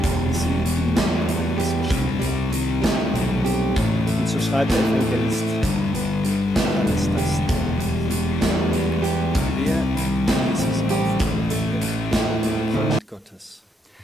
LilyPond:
<<
  \new Staff \with { instrumentName = "Steel-string acoustic guitar" } { \clef bass \time 6/8 \key e \minor \tempo 4. = 64 e,8 g8 e8 g8 b8 g'8 | c8 g8 ees8 g8 c'8 g'8 | a,8 a8 e8 a8 c'8 e'8 | g,8 b8 g8 b8 d'8 g'8 |
e,8 g8 e8 g8 b8 g'8 | c8 g8 ees8 g8 c'8 g'8 | a,8 a8 e8 a8 c'8 e'8 | }
  \new Staff \with { instrumentName = "Distorted electric guitar" } { \clef bass \time 6/8 \key e \minor <e, b, e>8 <e, b, e>8 <e, b, e>8 <e, b, e>8 <e, b, e>8 <e, b, e>8 | <c g c'>8 <c g c'>8 <c g c'>8 <c g c'>8 <c g c'>8 <c g c'>8 | <a, e a>8 <a, e a>8 <a, e a>8 <a, e a>8 <a, e a>8 <a, e a>8 | <g, d g>8 <g, d g>8 <g, d g>8 <g, d g>8 <g, d g>8 <g, d g>8 |
<e, b, e>8 <e, b, e>8 <e, b, e>8 <e, b, e>8 <e, b, e>8 <e, b, e>8 | <c g c'>8 <c g c'>8 <c g c'>8 <c g c'>8 <c g c'>8 <c g c'>8 | <a, e a>8 <a, e a>8 <a, e a>8 <a, e a>8 <a, e a>8 <a, e a>8 | }
  \new Staff \with { instrumentName = "Fingered electric bass" } { \clef bass \time 6/8 \key e \minor e,,4. e,4. | c,16 r16 c,4 c16 r16 b,,4 | a,,4. a,4. | g,,16 r16 g,,4 g,16 r16 e,,4 |
e,,4. e,4. | c,16 r16 c,4 c16 r16 a,,4 | a,,4. a,4. | }
  \new DrumStaff \with { instrumentName = "Drums" } \drummode { \time 6/8 <hh bd>8 hh8 hh8 <hh bd sn>8 hh8 hh8 | <hh bd>8 hh8 hh8 <hh bd sn>8 hh8 hh8 | <hh bd>8 hh8 hh8 <hh bd sn>8 hh8 hh8 | <hh bd>8 hh8 hh8 <hh bd sn>8 hh8 hh8 |
<hh bd>8 hh8 hh8 <hh bd sn>8 hh8 hh8 | <hh bd>8 hh8 hh8 <hh bd sn>8 hh8 hh8 | <hh bd>8 hh8 hh8 <hh bd sn>8 hh8 tommh16 sn16 | }
>>